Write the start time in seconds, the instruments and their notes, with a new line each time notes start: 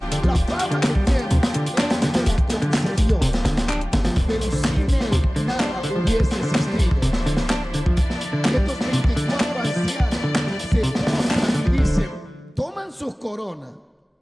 Already playing: 808-style bass D1, string section F3 D4 F4 G4
0.12 clean electric guitar D3, closed hi-hat
0.24 clean electric guitar F3, kick, closed hi-hat
0.35 808-style bass D1, kick, closed hi-hat
0.48 snare, closed hi-hat
0.59 closed hi-hat
0.71 clean electric guitar D3, closed hi-hat
0.83 snare, clap, closed hi-hat
0.95 clean electric guitar G3, kick
1.07 808-style bass A1, snare, closed hi-hat
1.19 closed hi-hat
1.30 808-style bass D2, clean electric guitar C3, closed hi-hat
1.43 snare, closed hi-hat
1.54 clean electric guitar D3, closed hi-hat
1.66 closed hi-hat
1.78 clean electric guitar D4, snare, clap, closed hi-hat
1.90 snare, closed hi-hat
2.02 clean electric guitar D3, snare, closed hi-hat
2.14 clean electric guitar F3, snare, closed hi-hat
2.26 808-style bass D1, closed hi-hat
2.38 kick, closed hi-hat
2.50 snare, closed hi-hat
2.62 clean electric guitar D3, closed hi-hat
2.73 snare, clap, closed hi-hat
2.86 clean electric guitar G3, snare, closed hi-hat
2.97 808-style bass A1, closed hi-hat
3.09 kick, closed hi-hat
3.21 808-style bass D1, clean electric guitar C3, closed hi-hat
3.33 snare, closed hi-hat
3.45 808-style bass D1, clean electric guitar D3, snare, closed hi-hat
3.57 snare, closed hi-hat
3.69 clean electric guitar D4, clap, closed hi-hat
3.81 closed hi-hat
3.93 808-style bass G1, clean electric guitar D3, snare, closed hi-hat
4.05 clean electric guitar F3, snare, closed hi-hat
4.16 808-style bass D1, string section F3 D4 E4 C5, kick, closed hi-hat, impact
4.29 snare
4.41 closed hi-hat
4.53 clean electric guitar D3
4.64 snare, clap, closed hi-hat
4.76 clean electric guitar G3, kick
4.88 808-style bass A1, closed hi-hat
5.00 snare
5.12 808-style bass D2, clean electric guitar C3, closed hi-hat
5.24 kick
5.36 clean electric guitar D3, closed hi-hat
5.48 snare
5.59 clean electric guitar D4, snare, clap, closed hi-hat
5.83 clean electric guitar D3, closed hi-hat
5.96 clean electric guitar F3
6.07 808-style bass D1, closed hi-hat
6.20 kick
6.31 snare, closed hi-hat
6.43 clean electric guitar D3
6.55 snare, clap, closed hi-hat
6.66 clean electric guitar G3, snare
6.79 808-style bass A1, closed hi-hat
6.91 kick
7.02 808-style bass D1, clean electric guitar C3, closed hi-hat
7.13 snare
7.26 clean electric guitar D3, closed hi-hat
7.37 snare
7.50 clean electric guitar D4, snare, clap, closed hi-hat
7.74 clean electric guitar D3, closed hi-hat
7.86 clean electric guitar F3, kick
7.97 string section D5, kick, closed hi-hat
8.10 snare
8.21 closed hi-hat
8.33 clean electric guitar D3
8.45 snare, clap, closed hi-hat
8.57 clean electric guitar G3, kick
8.68 closed hi-hat
8.80 snare
8.93 clean electric guitar C3, closed hi-hat
9.04 kick
9.16 clean electric guitar D3, closed hi-hat
9.28 snare
9.40 clean electric guitar D4, snare, clap, closed hi-hat
9.64 clean electric guitar D3, closed hi-hat
9.76 clean electric guitar F3
9.88 closed hi-hat
10.00 kick
10.11 snare, closed hi-hat
10.24 clean electric guitar D3
10.35 snare, clap, closed hi-hat
10.47 clean electric guitar G3, snare
10.59 closed hi-hat
10.72 kick
10.83 clean electric guitar C3, closed hi-hat
10.95 snare
11.07 clean electric guitar D3, snare, closed hi-hat
11.13 snare, closed hi-hat
11.19 snare, closed hi-hat
11.24 snare, closed hi-hat
11.30 clean electric guitar D4, snare, clap, closed hi-hat
11.37 snare, closed hi-hat
11.42 snare, closed hi-hat
11.48 snare, closed hi-hat
11.54 clean electric guitar D3, closed hi-hat
11.66 clean electric guitar F3, kick
11.78 808-style bass D1, clean electric guitar D3, string section F3 D4 E4 C5, kick